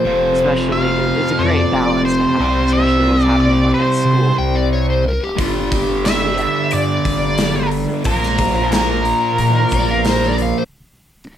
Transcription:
Already playing: electric slide guitar C5
0.04 sub bass F1, distorted electric guitar F2 C3 F3
0.72 lead electric guitar F5
1.39 sub bass F2, lead electric guitar D5
1.72 sub bass F1
2.05 lead electric guitar C5
2.38 sub bass C2, distorted electric guitar C3 G3 C4
2.73 lead electric guitar E5
3.24 lead electric guitar D5
3.40 lead electric guitar D5
3.74 lead electric guitar C5
4.05 sub bass C3
4.38 sub bass C2, electric slide guitar G5
4.55 electric slide guitar D5
4.73 electric slide guitar C#5
4.90 electric slide guitar C5
5.08 electric slide guitar A#4
5.24 electric slide guitar G4
5.37 sub bass G1, distorted electric guitar G2 D3 G3, kick, open hi-hat
5.41 electric slide guitar F4
5.72 electric slide guitar G4, kick, open hi-hat
6.05 lead electric guitar E5, snare, open hi-hat
6.38 open hi-hat
6.71 sub bass G2, lead electric guitar D5, open hi-hat
7.05 sub bass G1, kick, open hi-hat
7.38 snare, open hi-hat
7.71 open hi-hat
8.04 sub bass A#1, distorted electric guitar A#2 F3 A#3, lead electric guitar A#4, kick, open hi-hat
8.23 snare
8.38 kick, open hi-hat
8.72 lead electric guitar A#4, snare, open hi-hat
9.05 open hi-hat
9.38 sub bass A#2, open hi-hat
9.71 sub bass A#1, electric slide guitar D5, kick, open hi-hat
9.91 electric slide guitar F5
10.05 electric slide guitar C5, snare, open hi-hat
10.24 electric slide guitar D5
10.38 electric slide guitar F5, open hi-hat
10.58 electric slide guitar C5

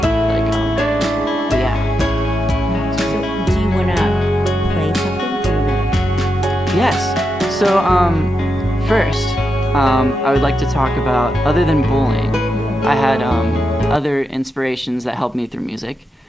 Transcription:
Already playing: clean electric guitar F#3 G#3 C#4, ambient pad C#6
0.03 fingered electric bass A1, upright piano A3, nylon-string guitar E4 E5, clean electric guitar E4, ambient pad G#4 E5 G#5, kick, closed hi-hat
0.29 clean electric guitar C#4
0.52 clean electric guitar E4, closed hi-hat
0.77 clean electric guitar G#3, nylon-string guitar D4 D5
1.01 upright piano E4 G#4 E5, snare, closed hi-hat, tambourine
1.27 clean electric guitar E4
1.51 fingered electric bass G#1, clean electric guitar G#3, nylon-string guitar E4 E5, closed hi-hat
1.75 clean electric guitar C#4
1.99 fingered electric bass A1, clean electric guitar A2 E4, nylon-string guitar C#4 C#5, upright piano E4 G#4 C#5, kick, closed hi-hat
2.25 clean electric guitar C#4
2.49 clean electric guitar E4, kick, closed hi-hat
2.75 clean electric guitar G#3
2.98 clean electric guitar C#4, upright piano E4 G#4 C#5, snare, closed hi-hat, tambourine
3.23 clean electric guitar E4
3.47 fingered electric bass F#1, upright piano F#3, clean electric guitar F#3, ambient pad G#4 F#5, kick, closed hi-hat
3.72 clean electric guitar C#4
3.97 fingered electric bass F#1, clean electric guitar F#3 F#4, nylon-string guitar G#3 G#4, closed hi-hat
4.21 clean electric guitar C#4
4.45 upright piano F#4 G#4 C#5, clean electric guitar F#4, closed hi-hat
4.70 clean electric guitar G#3
4.95 clean electric guitar C#4, snare, closed hi-hat, tambourine
5.20 clean electric guitar F#4
5.44 fingered electric bass G#1, clean electric guitar G#3, upright piano F#4 G#4 C#5, closed hi-hat
5.68 clean electric guitar C#4
5.93 fingered electric bass F#1, clean electric guitar F#3 F#4, kick, snare, closed hi-hat
6.18 clean electric guitar C#4, snare
6.42 upright piano F#4 G#4 C#5 G#5, clean electric guitar F#4, closed hi-hat
6.67 clean electric guitar G#3, snare
6.91 clean electric guitar C#4, upright piano F#5, snare, closed hi-hat, tambourine
7.16 clean electric guitar F#4, upright piano E5, snare
7.40 fingered electric bass E1, upright piano F#3 D5, clean electric guitar G#3, snare, closed hi-hat
7.66 clean electric guitar C#4, snare
7.89 fingered electric bass F#1, upright piano F#3, clean electric guitar F#3, ambient pad G#4 C#5 F#5 C#6
8.39 clean electric guitar G#3, upright piano C#4
8.64 fingered electric bass G#1
8.87 clean electric guitar E4, upright piano G#4
9.13 clean electric guitar F#4
9.38 fingered electric bass G#1, clean electric guitar C#4
9.86 clean electric guitar G#3, upright piano C#5, ambient pad B5
10.35 fingered electric bass B1, clean electric guitar F#4
10.85 clean electric guitar G#3, upright piano G#4
11.34 fingered electric bass G#1, clean electric guitar C#4
11.82 fingered electric bass A1, clean electric guitar A2, upright piano A3, ambient pad C#5 E5 G#5 C#6
12.09 clean electric guitar G#3
12.32 clean electric guitar C#4, upright piano E4, nylon-string guitar B4
12.82 upright piano A3, clean electric guitar C#4, nylon-string guitar A4
13.31 fingered electric bass E2, clean electric guitar C#4, upright piano E4
13.56 clean electric guitar G#3
13.79 fingered electric bass A1, clean electric guitar A2, upright piano A3, nylon-string guitar G#4

